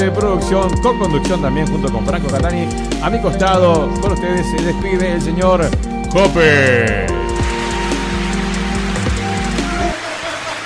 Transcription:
0.00 0.19 G2 loud
0.00 7.04 F3 medium
0.00 0.20 G3 medium
0.00 0.35 G3 medium
0.00 0.41 A#3 medium
0.00 7.04 A#3 medium
0.00 0.38 F4 medium
0.00 7.04 G4 medium
0.00 0.19 A#4 medium
0.00 0.20 C5 medium
0.00 0.44 D5 medium
0.00 0.43 F5 medium
0.00 0.43 G5 medium
0.21 0.41 G1 loud
0.21 0.40 G3 medium
0.21 0.40 A#4 medium
0.21 0.41 F5 medium
0.21 closed hi-hat medium
0.36 3.68 G3 medium
0.41 0.62 G1 loud
0.41 1.24 G3 medium
0.41 3.71 F4 medium
0.41 2.04 A#5 loud
0.41 closed hi-hat medium
0.48 3.74 A#4 medium
0.62 1.02 G1 loud
0.62 closed hi-hat soft
0.69 kick loud
0.69 closed hi-hat medium
0.76 closed hi-hat medium
0.83 2.08 A#3 medium
0.83 closed hi-hat medium
1.04 1.44 G1 loud
1.04 closed hi-hat medium
1.25 1.45 G3 medium
1.25 snare loud
1.25 closed hi-hat medium
1.46 1.89 G1 loud
1.46 1.65 G3 medium
1.66 1.87 G3 loud
1.66 closed hi-hat medium
1.87 2.07 A1 loud
1.87 2.07 G3 medium
1.87 closed hi-hat medium
2.08 2.28 G1 loud
2.08 2.90 G3 medium
2.08 closed hi-hat medium
2.29 2.69 G2 loud
2.29 cross-stick medium
2.29 closed hi-hat medium
2.29 open hi-hat medium
2.36 kick loud
2.36 cross-stick loud
2.36 closed hi-hat medium
2.43 closed hi-hat medium
2.50 3.75 A#3 medium
2.50 2.89 G5 medium
2.50 closed hi-hat medium
2.71 3.11 G1 loud
2.71 closed hi-hat medium
2.78 closed hi-hat medium
2.85 closed hi-hat soft
2.91 3.12 G3 medium
2.91 3.31 F5 loud
2.91 snare loud
2.91 closed hi-hat medium
3.12 3.35 G1 loud
3.12 3.32 G3 medium
3.12 3.32 F5 medium
3.33 3.53 A#1 loud
3.33 3.53 G3 medium
3.33 3.53 D5 medium
3.33 closed hi-hat soft
3.40 closed hi-hat medium
3.47 closed hi-hat medium
3.54 3.74 G2 loud
3.54 3.73 G3 medium
3.54 3.73 C5 medium
3.54 closed hi-hat medium
3.70 7.02 G3 medium
3.75 3.95 G1 loud
3.75 4.57 G3 medium
3.75 7.04 F4 medium
3.75 5.38 A#5 loud
3.75 closed hi-hat medium
3.81 6.86 A#4 medium
3.96 4.36 G1 loud
3.96 closed hi-hat soft
4.03 kick loud
4.03 closed hi-hat medium
4.10 closed hi-hat medium
4.16 5.41 A#3 medium
4.16 closed hi-hat medium
4.37 4.77 G1 loud
4.37 closed hi-hat medium
4.58 4.78 G3 medium
4.58 snare loud
4.58 closed hi-hat medium
4.79 5.22 F1 loud
4.79 4.99 G3 medium
5.00 5.20 G3 medium
5.00 closed hi-hat medium
5.21 5.33 A1 loud
5.21 5.40 G3 medium
5.21 closed hi-hat medium
5.31 5.41 F1 loud
5.42 5.62 G1 loud
5.42 6.24 G3 medium
5.42 closed hi-hat medium
5.62 6.02 G1 loud
5.62 open hi-hat medium
5.73 kick loud
5.73 cross-stick loud
5.83 7.08 A#3 medium
5.83 6.22 G5 medium
5.83 closed hi-hat medium
6.04 6.44 G1 loud
6.04 6.23 G5 medium
6.04 closed hi-hat soft
6.11 closed hi-hat medium
6.18 closed hi-hat medium
6.25 6.44 G3 medium
6.25 6.44 F5 medium
6.25 snare loud
6.25 closed hi-hat medium
6.46 6.86 G2 loud
6.46 6.65 G3 medium
6.46 6.65 D5 medium
6.66 6.87 G3 medium
6.66 6.86 C5 medium
6.66 closed hi-hat medium
6.87 7.07 G1 loud
6.87 7.07 G3 medium
6.87 7.07 A#4 medium
6.87 7.07 F5 medium
6.87 closed hi-hat medium
7.03 9.92 G3 medium
7.08 7.28 G1 loud
7.08 9.92 F3 medium
7.08 7.90 G3 loud
7.08 9.92 A#3 medium
7.08 9.92 F4 medium
7.08 9.92 G4 medium
7.08 8.71 A#5 loud
7.08 closed hi-hat medium
7.14 9.92 A#4 medium
7.29 7.69 G1 loud
7.29 closed hi-hat soft
7.36 kick loud
7.36 closed hi-hat medium
7.43 closed hi-hat medium
7.50 8.75 A#3 medium
7.50 closed hi-hat medium
7.71 8.11 G1 loud
7.71 closed hi-hat medium
7.92 8.11 G3 medium
7.92 snare loud
7.92 closed hi-hat medium
8.12 8.56 G1 loud
8.12 8.32 G3 medium
8.33 8.53 G3 medium
8.33 closed hi-hat medium
8.54 8.74 A1 loud
8.54 8.73 G3 medium
8.54 closed hi-hat medium
8.75 8.95 G1 loud
8.75 9.57 G3 medium
8.75 closed hi-hat medium
8.96 9.36 G2 loud
8.96 cross-stick medium
8.96 closed hi-hat medium
8.96 open hi-hat medium
9.03 kick loud
9.03 cross-stick loud
9.03 closed hi-hat medium
9.10 closed hi-hat medium
9.16 9.92 A#3 medium
9.16 9.56 G5 medium
9.16 closed hi-hat medium
9.37 9.77 G1 loud
9.37 closed hi-hat medium
9.44 closed hi-hat medium
9.51 closed hi-hat soft
9.58 9.78 G3 medium
9.58 9.92 F5 loud
9.58 snare loud
9.58 closed hi-hat medium
9.79 9.92 G1 loud
9.79 9.92 G3 medium
9.79 9.92 F5 medium

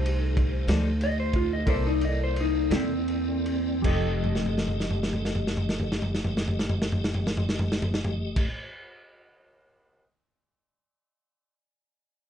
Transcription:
0.00 0.65 C2 medium
0.00 1.64 A3 medium
0.00 1.62 D#4 medium
0.00 1.64 D#4 medium
0.00 1.63 G4 medium
0.00 1.64 G4 medium
0.00 1.63 A4 medium
0.00 1.64 C5 medium
0.06 ride medium
0.37 kick medium
0.37 ride medium
0.68 1.63 D2 loud
0.68 0.89 F3 medium
0.68 0.88 D#4 medium
0.68 0.88 A4 medium
0.68 0.88 D5 medium
0.68 snare loud
0.68 ride medium
1.01 1.18 D#5 loud
1.01 ride medium
1.20 1.34 C5 medium
1.33 1.51 F4 loud
1.33 kick medium
1.33 ride medium
1.53 1.68 D#5 medium
1.66 2.68 C2 medium
1.66 1.87 C3 medium
1.66 3.81 A#3 medium
1.66 1.87 A#3 medium
1.66 3.79 E4 medium
1.66 3.82 E4 medium
1.66 1.88 E4 medium
1.66 3.80 A4 medium
1.66 1.88 A4 medium
1.66 3.80 A#4 medium
1.66 1.85 C5 loud
1.66 3.82 D5 medium
1.66 3.81 D5 medium
1.66 kick loud
1.66 ride medium
1.87 2.02 D#4 loud
2.01 2.20 D#5 loud
2.01 ride medium
2.24 2.38 C5 medium
2.36 ride medium
2.40 2.73 D#4 medium
2.70 3.80 E2 loud
2.70 2.93 C3 medium
2.70 2.93 A#3 medium
2.70 2.93 E4 medium
2.70 2.93 A4 medium
2.70 snare loud
2.70 ride medium
2.76 3.83 C4 loud
3.08 ride medium
3.46 ride medium
3.81 8.48 F1 medium
3.81 8.51 F3 medium
3.81 8.49 A3 medium
3.81 8.53 A3 medium
3.81 8.47 G4 medium
3.81 8.49 G4 medium
3.81 8.48 A4 medium
3.81 8.49 D#5 medium
3.81 kick loud
3.81 crash medium
3.87 8.54 D#4 medium
3.87 8.55 G4 medium
3.87 8.50 D#5 medium
4.24 floor tom soft
4.35 snare soft
4.46 floor tom soft
4.58 snare medium
4.68 floor tom medium
4.80 snare medium
4.91 floor tom medium
5.03 snare medium
5.13 floor tom medium
5.25 snare medium
5.35 floor tom medium
5.47 snare medium
5.57 floor tom medium
5.69 snare medium
5.80 floor tom medium
5.92 snare medium
6.02 floor tom medium
6.15 snare medium
6.24 floor tom medium
6.37 snare medium
6.48 floor tom medium
6.59 snare medium
6.69 floor tom medium
6.82 snare medium
6.92 floor tom medium
7.04 snare medium
7.14 floor tom medium
7.27 snare medium
7.37 floor tom medium
7.49 snare medium
7.59 floor tom medium
7.72 snare medium
7.82 floor tom medium
7.94 snare medium
8.04 floor tom medium
8.36 kick loud
8.36 crash medium

